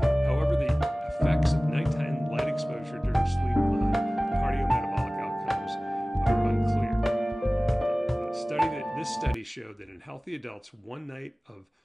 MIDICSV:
0, 0, Header, 1, 5, 480
1, 0, Start_track
1, 0, Key_signature, -1, "major"
1, 0, Tempo, 779221
1, 20, Time_signature, 4, 2, 24, 8
1, 5755, End_track
2, 0, Start_track
2, 0, Title_t, "Felt piano"
2, 0, Program_c, 0, 0
2, 0, Control_c, 0, 64, 127
2, 14, Note_on_c, 0, 74, 97
2, 28, Control_c, 0, 64, 0
2, 127, Control_c, 0, 64, 127
2, 240, Note_off_c, 0, 74, 0
2, 256, Note_on_c, 0, 74, 83
2, 496, Note_on_c, 0, 77, 86
2, 505, Note_off_c, 0, 74, 0
2, 737, Note_on_c, 0, 75, 74
2, 743, Note_on_c, 0, 51, 49
2, 745, Note_off_c, 0, 77, 0
2, 746, Note_on_c, 0, 58, 46
2, 750, Note_on_c, 0, 50, 61
2, 1194, Note_off_c, 0, 75, 0
2, 1457, Note_on_c, 0, 75, 88
2, 1917, Note_off_c, 0, 51, 0
2, 1919, Note_off_c, 0, 58, 0
2, 1921, Note_off_c, 0, 50, 0
2, 1937, Note_on_c, 0, 79, 104
2, 1948, Control_c, 0, 64, 0
2, 1953, Note_off_c, 0, 75, 0
2, 2054, Control_c, 0, 64, 127
2, 2182, Note_on_c, 0, 55, 60
2, 2186, Note_on_c, 0, 57, 51
2, 2191, Note_on_c, 0, 62, 68
2, 2394, Note_off_c, 0, 79, 0
2, 2418, Note_on_c, 0, 77, 101
2, 2563, Note_off_c, 0, 77, 0
2, 2571, Note_on_c, 0, 79, 94
2, 2602, Note_off_c, 0, 79, 0
2, 2656, Note_on_c, 0, 77, 82
2, 2876, Note_off_c, 0, 55, 0
2, 2879, Note_off_c, 0, 57, 0
2, 2881, Note_off_c, 0, 62, 0
2, 2894, Note_on_c, 0, 81, 99
2, 2905, Note_off_c, 0, 77, 0
2, 3375, Note_on_c, 0, 79, 96
2, 3392, Note_off_c, 0, 81, 0
2, 3855, Note_on_c, 0, 77, 105
2, 3864, Note_on_c, 0, 57, 58
2, 3867, Control_c, 0, 64, 0
2, 3868, Note_on_c, 0, 58, 53
2, 3871, Note_on_c, 0, 65, 68
2, 3872, Note_off_c, 0, 79, 0
2, 3958, Control_c, 0, 64, 127
2, 4313, Note_off_c, 0, 77, 0
2, 4331, Note_on_c, 0, 74, 96
2, 4572, Note_on_c, 0, 72, 73
2, 4583, Note_off_c, 0, 74, 0
2, 4812, Note_on_c, 0, 74, 94
2, 4823, Note_off_c, 0, 72, 0
2, 5292, Note_on_c, 0, 81, 100
2, 5311, Note_off_c, 0, 74, 0
2, 5751, Note_off_c, 0, 81, 0
2, 5755, Note_off_c, 0, 57, 0
2, 5755, Note_off_c, 0, 58, 0
2, 5755, Note_off_c, 0, 65, 0
2, 5755, End_track
3, 0, Start_track
3, 0, Title_t, "Fingered electric bass"
3, 0, Program_c, 1, 33
3, 22, Note_on_c, 1, 36, 105
3, 361, Note_off_c, 1, 36, 0
3, 428, Note_on_c, 1, 38, 96
3, 496, Note_off_c, 1, 38, 0
3, 750, Note_on_c, 1, 36, 82
3, 953, Note_off_c, 1, 36, 0
3, 1866, Note_on_c, 1, 31, 84
3, 1935, Note_off_c, 1, 31, 0
3, 1945, Note_on_c, 1, 29, 104
3, 2283, Note_off_c, 1, 29, 0
3, 2343, Note_on_c, 1, 31, 81
3, 2413, Note_off_c, 1, 31, 0
3, 2669, Note_on_c, 1, 29, 85
3, 2872, Note_off_c, 1, 29, 0
3, 3785, Note_on_c, 1, 29, 76
3, 3854, Note_off_c, 1, 29, 0
3, 3863, Note_on_c, 1, 31, 116
3, 4202, Note_off_c, 1, 31, 0
3, 4265, Note_on_c, 1, 33, 99
3, 4334, Note_off_c, 1, 33, 0
3, 4589, Note_on_c, 1, 31, 76
3, 4792, Note_off_c, 1, 31, 0
3, 5704, Note_on_c, 1, 36, 74
3, 5755, Note_off_c, 1, 36, 0
3, 5755, End_track
4, 0, Start_track
4, 0, Title_t, "Cajon"
4, 18, Note_on_c, 9, 36, 105
4, 79, Note_off_c, 9, 36, 0
4, 272, Note_on_c, 9, 38, 41
4, 334, Note_off_c, 9, 38, 0
4, 423, Note_on_c, 9, 36, 94
4, 485, Note_off_c, 9, 36, 0
4, 508, Note_on_c, 9, 38, 102
4, 569, Note_off_c, 9, 38, 0
4, 736, Note_on_c, 9, 38, 42
4, 798, Note_off_c, 9, 38, 0
4, 894, Note_on_c, 9, 36, 109
4, 956, Note_off_c, 9, 36, 0
4, 966, Note_on_c, 9, 38, 43
4, 1028, Note_off_c, 9, 38, 0
4, 1142, Note_on_c, 9, 36, 83
4, 1204, Note_off_c, 9, 36, 0
4, 1219, Note_on_c, 9, 38, 38
4, 1281, Note_off_c, 9, 38, 0
4, 1471, Note_on_c, 9, 38, 109
4, 1533, Note_off_c, 9, 38, 0
4, 1703, Note_on_c, 9, 38, 47
4, 1764, Note_off_c, 9, 38, 0
4, 1940, Note_on_c, 9, 36, 101
4, 2001, Note_off_c, 9, 36, 0
4, 2194, Note_on_c, 9, 38, 39
4, 2256, Note_off_c, 9, 38, 0
4, 2429, Note_on_c, 9, 38, 96
4, 2491, Note_off_c, 9, 38, 0
4, 2658, Note_on_c, 9, 38, 34
4, 2719, Note_off_c, 9, 38, 0
4, 2903, Note_on_c, 9, 36, 81
4, 2965, Note_off_c, 9, 36, 0
4, 3063, Note_on_c, 9, 36, 90
4, 3125, Note_off_c, 9, 36, 0
4, 3141, Note_on_c, 9, 38, 39
4, 3202, Note_off_c, 9, 38, 0
4, 3390, Note_on_c, 9, 38, 109
4, 3452, Note_off_c, 9, 38, 0
4, 3859, Note_on_c, 9, 36, 99
4, 3920, Note_off_c, 9, 36, 0
4, 4114, Note_on_c, 9, 38, 42
4, 4176, Note_off_c, 9, 38, 0
4, 4348, Note_on_c, 9, 38, 109
4, 4410, Note_off_c, 9, 38, 0
4, 4578, Note_on_c, 9, 38, 41
4, 4639, Note_off_c, 9, 38, 0
4, 4734, Note_on_c, 9, 36, 105
4, 4795, Note_off_c, 9, 36, 0
4, 4982, Note_on_c, 9, 36, 82
4, 5044, Note_off_c, 9, 36, 0
4, 5058, Note_on_c, 9, 38, 40
4, 5120, Note_off_c, 9, 38, 0
4, 5310, Note_on_c, 9, 38, 109
4, 5372, Note_off_c, 9, 38, 0
4, 5755, End_track
5, 0, Start_track
5, 0, Title_t, "Muted fingered electric bass strokes"
5, 666, Note_on_c, 9, 29, 49
5, 727, Note_off_c, 9, 29, 0
5, 2584, Note_on_c, 9, 29, 43
5, 2646, Note_off_c, 9, 29, 0
5, 4505, Note_on_c, 9, 29, 42
5, 4566, Note_off_c, 9, 29, 0
5, 5755, End_track
0, 0, End_of_file